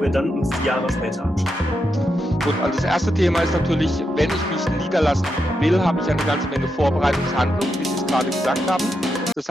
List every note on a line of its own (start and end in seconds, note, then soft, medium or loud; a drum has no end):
0.00 0.10 G#3 medium
0.05 0.15 D#2 medium
0.05 0.98 F#3 medium
0.05 0.26 F#3 medium
0.05 0.26 G#3 medium
0.05 0.99 C#4 medium
0.05 0.26 C#4 medium
0.05 0.26 F4 medium
0.05 1.00 F4 medium
0.05 1.01 G#4 medium
0.29 0.39 F#3 medium
0.29 0.39 G#3 medium
0.29 0.39 C#4 medium
0.29 0.39 F4 medium
0.29 tambourine medium
0.41 0.51 A#1 medium
0.41 0.97 F#3 medium
0.41 0.97 G#3 medium
0.41 0.98 C#4 medium
0.41 tambourine soft
0.53 0.63 D#2 medium
0.53 clap loud
0.76 0.97 D#4 medium
0.89 0.98 A#1 medium
0.89 cross-stick medium
0.99 1.71 F#3 medium
0.99 1.14 F#3 medium
0.99 1.14 G#3 medium
0.99 1.71 C#4 medium
0.99 1.14 C#4 medium
0.99 1.14 F4 medium
0.99 1.71 F4 medium
0.99 1.70 G#4 medium
1.23 1.34 D#2 medium
1.23 1.45 F#3 medium
1.23 1.45 G#3 medium
1.23 1.45 C#4 medium
1.23 1.45 F4 medium
1.23 tambourine medium
1.36 1.45 F#2 medium
1.36 tambourine soft
1.47 clap loud
1.60 1.69 D#2 medium
1.60 cross-stick medium
1.71 1.85 F#3 medium
1.71 1.92 A#3 medium
1.71 1.85 A#3 medium
1.71 1.85 B3 medium
1.71 1.94 B3 soft
1.71 1.85 D#4 medium
1.71 1.94 D#4 medium
1.71 1.94 A#4 medium
1.71 muted slap bass stroke soft
1.83 2.02 G#2 medium
1.94 2.15 F#3 medium
1.94 2.65 F#3 medium
1.94 2.15 A#3 medium
1.94 2.15 B3 medium
1.94 2.66 B3 medium
1.94 2.16 C#4 medium
1.94 2.15 C#4 medium
1.94 2.66 D#4 medium
1.94 2.64 A#4 medium
1.94 tambourine soft
2.07 2.16 F3 medium
2.17 2.29 F#3 medium
2.17 2.29 A#3 medium
2.17 2.29 B3 medium
2.17 2.29 D#4 loud
2.17 tambourine medium
2.30 2.40 G#1 medium
2.30 2.64 F#3 medium
2.30 2.64 B3 medium
2.30 2.64 D#4 medium
2.30 2.64 A#4 medium
2.30 tambourine soft
2.42 2.52 G#2 medium
2.42 clap loud
2.65 3.61 C4 medium
2.65 2.73 D#4 medium
2.65 3.61 D#4 medium
2.65 3.59 G#4 medium
2.65 muted slap bass stroke soft
2.78 2.87 F1 medium
2.78 2.85 D#4 medium
2.78 cross-stick medium
3.01 3.33 F2 medium
3.01 3.22 F3 medium
3.01 3.22 G#3 medium
3.01 3.22 C4 medium
3.01 3.22 D#4 medium
3.01 tambourine soft
3.13 tambourine medium
3.25 3.34 F3 medium
3.25 3.35 G#3 medium
3.25 3.35 C4 medium
3.25 3.35 D#4 medium
3.25 tambourine soft
3.36 3.55 D#2 medium
3.36 3.81 F3 medium
3.36 3.81 G#3 medium
3.36 3.81 C4 medium
3.36 3.81 D#4 loud
3.36 clap loud
3.49 cross-stick medium
3.59 3.79 F1 medium
3.59 3.84 D#4 soft
3.59 3.83 G#4 medium
3.59 tambourine medium
3.72 tambourine soft
3.83 3.93 D#2 medium
3.83 4.76 F#3 medium
3.83 4.04 F#3 medium
3.83 4.04 G#3 medium
3.83 4.77 C#4 medium
3.83 4.04 C#4 medium
3.83 4.04 F4 medium
3.83 4.78 F4 medium
3.83 4.79 G#4 medium
3.83 tambourine soft
4.07 4.16 F#3 medium
4.07 4.17 G#3 medium
4.07 4.17 C#4 medium
4.07 4.17 F4 medium
4.07 tambourine medium
4.19 4.29 A#1 medium
4.19 4.75 F#3 medium
4.19 4.75 G#3 medium
4.19 4.76 C#4 medium
4.19 tambourine soft
4.31 4.41 D#2 medium
4.31 clap loud
4.54 4.75 D#4 medium
4.54 tambourine medium
4.67 4.76 A#1 medium
4.67 cross-stick medium
4.77 5.49 F#3 medium
4.77 4.92 F#3 medium
4.77 4.92 G#3 medium
4.77 5.49 C#4 medium
4.77 4.92 C#4 medium
4.77 4.92 F4 medium
4.77 5.49 F4 medium
4.77 5.48 G#4 medium
4.77 tambourine soft
4.91 tambourine soft
5.01 5.12 D#2 medium
5.01 5.23 F#3 medium
5.01 5.23 G#3 medium
5.01 5.23 C#4 medium
5.01 5.23 F4 medium
5.01 tambourine medium
5.14 5.23 F#2 medium
5.14 tambourine soft
5.25 clap loud
5.38 5.47 D#2 medium
5.38 cross-stick medium
5.48 5.63 F#3 medium
5.48 5.63 A#3 medium
5.48 5.70 A#3 medium
5.48 5.63 B3 medium
5.48 5.72 B3 medium
5.48 5.63 D#4 medium
5.48 5.72 D#4 medium
5.48 5.72 A#4 medium
5.48 muted slap bass stroke soft
5.48 tambourine medium
5.61 5.80 G#2 medium
5.72 5.93 F#3 medium
5.72 6.43 F#3 medium
5.72 5.93 A#3 medium
5.72 5.93 B3 medium
5.72 6.44 B3 medium
5.72 5.93 C#4 medium
5.72 6.44 D#4 medium
5.72 6.42 A#4 medium
5.72 tambourine soft
5.85 5.94 F3 medium
5.85 tambourine soft
5.96 6.06 F#3 medium
5.96 6.17 G#3 medium
5.96 6.07 A#3 medium
5.96 6.07 B3 medium
5.96 6.07 D#4 loud
5.96 tambourine medium
6.08 6.17 G#1 medium
6.08 6.42 F#3 medium
6.08 6.42 B3 medium
6.08 6.42 D#4 medium
6.08 6.42 A#4 medium
6.08 tambourine soft
6.20 6.30 G#2 medium
6.20 clap loud
6.42 7.39 C4 medium
6.42 7.39 D#4 medium
6.42 7.37 G#4 medium
6.42 muted slap bass stroke soft
6.42 tambourine medium
6.56 6.65 F1 medium
6.56 cross-stick medium
6.67 tambourine soft
6.79 7.02 F2 medium
6.79 6.88 F3 medium
6.79 6.88 G#3 medium
6.79 6.88 C4 medium
6.79 6.89 D#4 medium
6.79 tambourine soft
6.90 7.00 F3 medium
6.90 7.00 G#3 medium
6.90 7.00 C4 medium
6.90 7.00 F4 loud
6.90 tambourine medium
7.03 7.12 D#2 medium
7.03 7.35 F3 medium
7.03 7.35 G#3 medium
7.03 7.36 G#3 medium
7.03 7.35 C4 medium
7.03 7.35 F4 medium
7.03 tambourine soft
7.14 7.24 F1 medium
7.14 clap loud
7.27 cross-stick medium
7.37 7.57 F2 medium
7.37 7.51 F3 medium
7.37 7.52 G#3 medium
7.37 7.62 G#3 medium
7.37 7.52 C4 medium
7.37 7.52 D#4 medium
7.37 7.61 D#4 soft
7.37 7.61 G#4 medium
7.37 tambourine medium
7.51 tambourine soft
7.61 7.71 D#2 medium
7.61 7.97 F#3 medium
7.61 7.82 F#3 medium
7.61 7.82 G#3 medium
7.61 7.97 C#4 medium
7.61 7.82 C#4 medium
7.61 7.97 F4 medium
7.61 7.82 F4 medium
7.61 7.96 G#4 medium
7.61 snare soft
7.61 closed hi-hat medium
7.74 closed hi-hat soft
7.85 7.94 F#3 medium
7.85 7.94 G#3 medium
7.85 7.94 C#4 medium
7.85 7.95 F4 medium
7.85 open hi-hat loud
7.96 8.06 A#1 medium
7.96 8.53 F#3 medium
7.96 8.53 G#3 medium
7.96 8.53 C#4 medium
7.96 8.07 C#4 medium
7.96 8.08 F4 medium
7.96 8.08 G#4 medium
7.96 closed hi-hat soft
8.08 8.19 D#2 loud
8.08 8.44 F#3 medium
8.08 8.45 C#4 medium
8.08 8.44 F4 medium
8.08 8.43 G#4 loud
8.08 snare soft
8.08 closed hi-hat medium
8.21 closed hi-hat soft
8.32 8.53 D#4 medium
8.32 open hi-hat medium
8.44 8.54 A#1 medium
8.44 8.68 C#4 medium
8.44 8.68 F4 medium
8.44 8.66 G#4 medium
8.44 cross-stick medium
8.44 closed hi-hat soft
8.55 8.69 F#3 medium
8.55 8.70 G#3 medium
8.55 8.70 C#4 medium
8.55 8.70 F4 medium
8.55 snare medium
8.55 closed hi-hat medium
8.68 8.78 C#4 soft
8.68 8.79 F4 medium
8.68 8.79 G#4 medium
8.68 closed hi-hat soft
8.79 8.89 D#2 medium
8.79 8.92 F#3 medium
8.79 9.01 F#3 medium
8.79 9.01 G#3 medium
8.79 8.92 C#4 medium
8.79 9.01 C#4 medium
8.79 9.01 F4 medium
8.79 8.91 F4 medium
8.79 8.90 G#4 medium
8.79 open hi-hat medium
8.91 9.01 F#2 loud
8.91 9.02 C#4 soft
8.91 9.02 F4 medium
8.91 9.03 G#4 medium
8.91 closed hi-hat soft
9.03 9.25 F#3 medium
9.03 9.26 C#4 medium
9.03 9.27 F4 medium
9.03 9.27 G#4 loud
9.03 snare medium
9.03 closed hi-hat medium
9.15 9.24 D#2 medium
9.15 cross-stick medium
9.15 closed hi-hat soft
9.26 9.32 F#3 medium
9.26 9.32 A#3 medium
9.26 9.32 B3 medium
9.26 9.32 D#4 medium
9.26 9.32 A#4 medium
9.26 muted slap bass stroke soft
9.26 open hi-hat loud